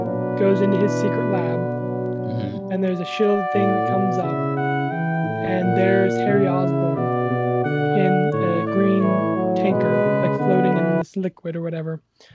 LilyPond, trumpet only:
\new Staff \with { instrumentName = "Trumpet" } { \time 4/4 \key b \minor \tempo 4 = 87 b'2.~ b'8 r8 | d''2 e''8 fis''8 g''4 | fis''4 e''4 d''4 fis''8 fis''8 | cis''8 d''8 cis''8 r8 b'4 b'4 | }